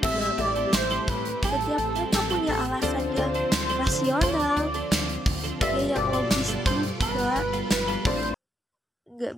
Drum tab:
CC |x---------------|----------------|----------------|
HH |-xxxxxxxxxxxxxox|xxxxxxxxxxxxxxox|xxxxxxxxxxxxxxox|
TB |----x-------x---|----x-------x---|----x-------x---|
SD |----o-------o---|----o-------o---|----o-------o---|
BD |o-----o-o-------|------o-o-----o-|o-----o-o-----o-|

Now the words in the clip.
bla bla bla. Setiap mereka punya alasan yang rasional, ya yang logis juga. Nggak